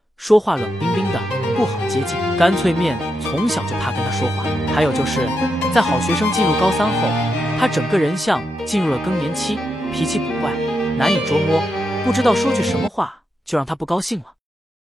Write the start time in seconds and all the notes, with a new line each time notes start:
0.56 G2 G4 G5
0.81 A#2 A#4 A#5
0.93 G#2 G#4 G#5
1.04 G2 G4 G5
1.30 C3 C5 C6
1.42 A#2 A#4 A#5
1.54 G#2 G#4 G#5
1.79 G2 G4 G5
2.03 F2 F4 F5
2.51 D#2 D#4 A#4 G5
2.76 D#4 A#4 A#5
2.91 G#5
2.99 D#2 D#4 A#4 G5
3.24 D#4 A#4 D6
3.38 C6
3.48 G2 D#4 A#4 A#5
3.72 D#4 A#4 G#5
3.95 G2 D#4 A#4 G5
4.18 D#4 A#4
4.43 D#2 D#4 A#4 G5
4.68 D#4 A#4 A#5
4.80 G#5
4.91 D#2 C4 C5 G5
5.16 C4 C5 C6
5.28 A#5
5.37 F2 C4 C5 G#5
5.61 C4 C5 C6
5.74 A#5
5.85 F2 D4 G#4 G#5
6.09 D4 G#4 D6
6.23 C6
6.34 D#2 D#4 A#4 G5
6.58 A#5
6.72 G#5
6.83 A#2 D4 G#4 G5
7.07 F5
7.33 D#3 D#4 G4 D#5
8.34 D#2 G4
8.59 A#4 D#5
8.72 G#4
8.83 D#2 D#4 G4
9.09 C5 D#5
9.21 A#4
9.32 D#2 C4 G#4 D5
9.57 G4 D5
9.80 D#2 F4
10.05 D5
10.28 D#2 A#3 G4
10.52 A#4 D#5
10.68 G#4
10.76 D#2 G4
11.00 D5 D#5
11.15 C5
11.24 G2 G3 A#4 D#5
11.47 G#4 D#5
11.72 G2 G4
11.95 D#5
12.19 G2 A#3 A#4 D#5
12.43 C5 D#5
12.60 A#4
12.67 F2 C4 A4 F5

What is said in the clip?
说话冷冰冰的，不好接近。干脆面从小就怕跟他说话。还有就是在好学生进入高三后，他整个人像进入了更年期，脾气古怪，难以捉摸，不知道说句什么话就让他不高兴了。